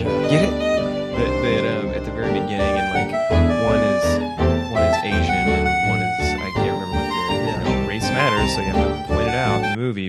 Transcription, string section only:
\new Staff \with { instrumentName = "String section" } { \time 3/4 \key c \minor \tempo 4 = 166 <d' g' b'>4 <d' g' b'>4 <d' g' b'>4 | <d' c''>4 <d' c''>4 <d' c''>4 | \key g \minor <d' g' bes'>8 r8 <d' g' bes'>8 r8 <d' g' bes'>8 r8 | <d' e' gis'>8 r8 <d' e' gis'>8 r8 <d' e' gis'>8 r8 |
<a c' g'>8 r8 <a c' g'>8 r8 <a c' g'>8 r8 | <a d' fis'>8 r8 <a d' fis'>8 r8 <a d' fis'>8 r8 | <bes d' g'>8 r8 <bes d' g'>8 r8 <bes d' g'>8 r8 | <c' ees' g'>8 r8 <c' ees' g'>8 r8 <c' ees' g'>8 r8 |
<bes d' g'>8 r8 <a d' fis'>8 r8 <a d' fis'>8 r8 | }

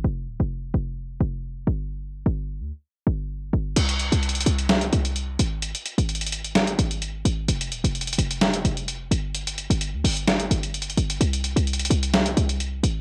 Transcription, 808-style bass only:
\new Staff \with { instrumentName = "808-style bass" } { \clef bass \time 4/4 \key g \phrygian \tempo 4 = 129 f,,8 ees,,16 f,,8. f,,4 f,,4 g,,8~ | g,,8. g,,8. d,16 r8. g,,4 g,,8 | c,8. c,8. c,4 c,4 aes,,8~ | aes,,16 r8 aes,,4.~ aes,,16 aes,,4 aes,,8 |
f,,8 ees,,16 f,,8. f,,4 f,,4 g,,8~ | g,,8. g,,8 d,16 g,,4 g,,4 g,,8 | c,8. c,8. c,4 c,4 aes,,8 | }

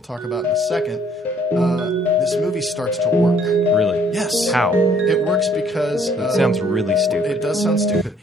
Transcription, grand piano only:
\new Staff \with { instrumentName = "Grand piano" } { \clef bass \time 3/4 \key ees \dorian \tempo 4 = 112 r2 r8. f16 | r2 r8. f16 | r2 bes16 r8 ges16 | r2 bes16 r8 ges16 |
r2 aes16 r8 f16 | }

